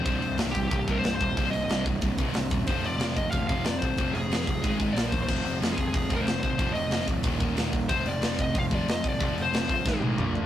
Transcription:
<<
  \new Staff \with { instrumentName = "Lead electric guitar" } { \time 4/4 \key c \minor \tempo 4 = 184 c''4 r8 g'8 g'8. bes'16 c''8 c''8~ | c''8 ees''4 r2 r8 | c''8 d''4 ees''8 f''8 f''8 d''8 c''8~ | c''8 aes'2 r8 d''8 c''8 |
c''4 r8 aes'8 aes'8. bes'16 c''8 c''8~ | c''8 ees''4 r2 r8 | c''8 d''4 ees''8 f''8 d''8 ees''8 d''8~ | d''8 c''2 r4. | }
  \new Staff \with { instrumentName = "Distorted electric guitar" } { \clef bass \time 4/4 \key c \minor <c, g, c>2 <c, g, c>2 | <c, g, c>2 <c, g, c>2 | <f, c f>2 <f, c f>2 | <f, c f>2 <aes, ees aes>4 <bes, f bes>4 |
<f, c f>2 <f, c f>2 | <f, c f>2 <ees, bes, ees>4 <ees, bes, ees>4 | <f, c f>2 <f, c f>2 | <f, c f>2 <aes, ees aes>4 <bes, f bes>4 | }
  \new Staff \with { instrumentName = "Distorted electric guitar" } { \clef bass \time 4/4 \key c \minor <c, g, c>8 <c, g,>8 <c, g, c>8 <c, g,>8 <c, g,>8 <c, g, c>8 <c, g,>8 <c, g,>8 | <c, g, c>8 <c, g,>8 <c, g, c>8 <c, g,>8 <c, g,>8 <c, g, c>8 <c, g,>8 <c, g,>8 | <f, c f>8 <f, c>8 <f, c f>8 <f, c>8 <f, c>8 <f, c f>8 <f, c>8 <f, c>8 | <f, c f>8 <f, c>8 <f, c f>8 <f, c>8 <aes, ees aes>8 <aes, ees aes>8 <bes, f bes>8 <bes, f>8 |
<f, c f>8 <f, c>8 <f, c f>8 <f, c>8 <f, c>8 <f, c f>8 <f, c>8 <f, c>8 | <f, c f>8 <f, c>8 <f, c f>8 <f, c>8 <ees, bes, ees>8 <ees, bes, ees>8 <ees, bes, ees>8 <ees, bes,>8 | <f, c f>8 <f, c>8 <f, c f>8 <f, c>8 <f, c>8 <f, c f>8 <f, c>8 <f, c>8 | <f, c f>8 <f, c>8 <f, c f>8 <f, c>8 <aes, ees aes>8 <aes, ees aes>8 <bes, f bes>8 <bes, f>8 | }
  \new Staff \with { instrumentName = "Distorted electric guitar" } { \clef bass \time 4/4 \key c \minor <c, g, c>8 <c, g,>8 <c, g, c>8 <c, g,>8 <c, g,>8 <c, g, c>8 <c, g,>8 <c, g,>8 | <c, g, c>8 <c, g,>8 <c, g, c>8 <c, g,>8 <c, g,>8 <c, g, c>8 <c, g,>8 <c, g,>8 | <f, c f>8 <f, c>8 <f, c f>8 <f, c>8 <f, c>8 <f, c f>8 <f, c>8 <f, c>8 | <f, c f>8 <f, c>8 <f, c f>8 <f, c>8 <aes, ees aes>8 <aes, ees aes>8 <bes, f bes>8 <bes, f>8 |
<f, c f>8 <f, c>8 <f, c f>8 <f, c>8 <f, c>8 <f, c f>8 <f, c>8 <f, c>8 | <f, c f>8 <f, c>8 <f, c f>8 <f, c>8 <ees, bes, ees>8 <ees, bes, ees>8 <ees, bes, ees>8 <ees, bes,>8 | <f, c f>8 <f, c>8 <f, c f>8 <f, c>8 <f, c>8 <f, c f>8 <f, c>8 <f, c>8 | <f, c f>8 <f, c>8 <f, c f>8 <f, c>8 <aes, ees aes>8 <aes, ees aes>8 <bes, f bes>8 <bes, f>8 | }
  \new Staff \with { instrumentName = "Picked electric bass" } { \clef bass \time 4/4 \key c \minor c,,8 c,,8 c,,8 c,,8 c,,8 c,,8 c,,8 ees,,8 | c,,8 c,,8 c,,8 c,,8 c,,8 c,,8 c,,8 ees,,8 | f,,8 f,,8 f,,8 f,,8 f,,8 f,,8 f,,8 aes,,8 | f,,8 f,,8 f,,8 f,,8 aes,,8 aes,,8 bes,,8 ees,8 |
f,,8 f,,8 f,,8 f,,8 f,,8 f,,8 f,,8 aes,,8 | f,,8 f,,8 f,,8 d,,8 ees,,8 ees,,8 ees,,8 ees,,8 | f,,8 f,,8 f,,8 f,,8 f,,8 f,,8 f,,8 aes,,8 | f,,8 f,,8 f,,8 g,,8 aes,,8 a,,8 bes,,8 d,8 | }
  \new DrumStaff \with { instrumentName = "Drums" } \drummode { \time 4/4 <hho bd>8 hho8 <hho sn>16 sn16 <hho bd>8 <hho bd>8 <hho bd>8 <hho sn>8 <hho bd>8 | <hho bd>8 hho8 <hho sn>8 <hho bd>8 <hho bd>8 <hho bd>8 <hho sn>8 <hho bd>8 | <hho bd>8 hho8 <hho sn>16 sn16 <hho bd>8 <hho bd>8 <hho bd>8 <hho sn>8 <hho bd>8 | <hho bd>8 hho8 <hho sn>16 sn16 <hho bd>8 <hho bd>8 <hho bd>8 <hho sn>8 <hho bd>8 |
<cymc bd>8 hho8 <hho sn>16 sn16 <hho bd>8 <hho bd>8 <hho bd>8 <hho sn>8 <hho bd>8 | <hho bd>8 hho8 <hho sn>16 sn16 <hho bd>8 <hho bd>8 <hho bd>8 <hho sn>8 <hho bd>8 | <hho bd>8 hho8 <hho sn>16 sn16 <hho bd>8 <hho bd>8 <hho bd>8 <hho sn>8 <hho bd>8 | <hho bd>8 hho8 <hho sn>16 sn16 <hho bd>8 <bd sn>8 tommh8 toml8 tomfh8 | }
>>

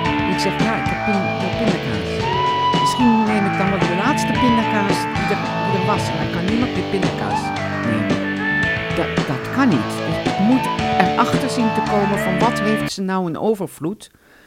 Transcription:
<<
  \new Staff \with { instrumentName = "Flute" } { \time 4/4 \key a \mixolydian \tempo 4 = 112 a''4 g''2~ g''8 r8 | b''4. a''8 g''4 a''4 | b''8 a''8 a''8 g''8 a''4. r8 | r4. a''16 g''16 e''16 dis''16 d''16 e''16 d''16 a'16 a'8~ |
a'8 r2 cis''16 e''16 fis''8 a''16 b''16 | fis''4 r8 a''8 fis''16 a''16 e''8 d''4 | }
  \new Staff \with { instrumentName = "Distorted electric guitar" } { \clef bass \time 4/4 \key a \mixolydian <d a d'>8 <a d'>8 <d a d'>8 <a, e a>4 <e a>8 <a, e a>4 | <fis, cis fis>8 <cis fis>8 <fis, cis fis>8 <cis fis>8 <a, e a>8 <e a>8 <a, e a>4 | <d a d'>8 <a d'>8 <d a d'>8 <a, e a>4 <e a>8 <a, e a>4 | <g, d g>2 <g, d g>2 |
<a, e a>2 <a, e a>2 | <d a d'>2 <d a d'>2 | }
  \new Staff \with { instrumentName = "Picked electric bass" } { \clef bass \time 4/4 \key a \mixolydian d,8 d,4 a,,8. a,,8. cis,8 e,8 | fis,,8 fis,,4. a,,16 a,,8. cis,16 r16 cis,8 | d,8 bes,,4 a,,8. a,,8. cis,8 a,,16 r16 | g,,4 d,4 g,,8. g,,4 d,16 |
a,,8 e,8 r8 a,,8. a,4 cis,8 r16 | d,4 a,,4 d,8. d,4 cis,16 | }
  \new DrumStaff \with { instrumentName = "Drums" } \drummode { \time 4/4 <hh bd>16 bd16 <hh sn>8 <hh sn>8 <hh bd sn>8 hh8 hh16 bd16 <hh sn>16 sn16 hh8 | <hh bd>16 bd16 <hh sn>8 <hh sn>8 <hh bd>8 hh8 hh16 bd16 <hh sn>8 hh8 | <hh bd>16 bd16 hh8 <hh sn>8 <cymc bd sn>8 sn8 tommh16 tommh16 toml8 tomfh16 tomfh16 | <bd cymr>16 bd16 <bd cymr>8 <cymr sn>16 sn16 <cymr sn>8 cymr16 sn16 cymr8 <cymr sn>8 cymr8 |
<bd cymr>16 bd16 <bd cymr>8 <cymr sn>16 sn16 cymr8 cymr8 cymr16 bd16 <cymr sn>8 cymr8 | <bd cymr>16 bd16 <bd cymr>16 sn16 <cymr sn>8 cymr8 cymr16 sn16 cymr8 <cymr sn>8 cymr8 | }
>>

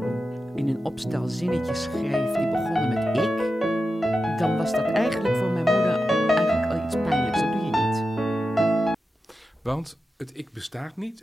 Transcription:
<<
  \new Staff \with { instrumentName = "Grand piano" } { \time 3/4 \key e \major \tempo 4 = 143 <gis' b'>2~ <gis' b'>8 r8 | b'8 cis''4 dis''8 e''8 fis''16 gis''16 | fis''8 e''16 dis''16 cis''8 b'8 cis''4 | e''16 fis''16 gis''8 fis''8 e''16 dis''16 e''16 dis''16 cis''16 a'16 |
b'4 dis''4 cis''8 dis''8 | e''4. fis''8 gis''4 | a''2 e''8. gis''16 | }
  \new Staff \with { instrumentName = "Grand piano" } { \time 3/4 \key e \major b,4 <gis e'>4 <b, fis b dis'>4 | e,4 <gis e'>4 <e gis e'>4 | a,4 <a e'>4 <e a e'>4 | a,4 <a c'>4 <e a c'>4 |
b,4 <a b>4 <dis a b>4 | e,4 <gis b>4 <e gis b>4 | a,4 <a cis'>4 <e a cis'>4 | }
>>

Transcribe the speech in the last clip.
in een opstel zinnetjes schreef die begonnen met ik, dan was dat eigenlijk voor mijn moeder eigenlijk al iets pijnlijks. Dat doe je niet. Want het ik bestaat niet.